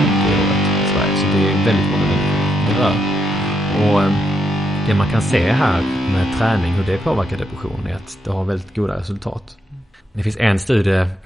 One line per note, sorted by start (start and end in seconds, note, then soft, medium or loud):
0.04 2.65 G2 medium
0.04 2.66 D3 medium
0.08 2.71 G3 medium
2.67 5.29 G2 medium
2.67 5.30 D3 medium
2.67 5.33 G3 medium
5.31 7.95 C3 medium
5.31 7.97 G3 medium
5.35 7.99 C4 medium
7.95 10.55 C3 medium
7.95 10.55 G3 medium
7.99 10.55 C4 medium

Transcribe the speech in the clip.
det året i Sverige. Så det är väldigt många människor det rör. Och eh, det man kan se här med träning, hur det påverkar depression, är att det har väldigt goda resultat. Det finns en studie,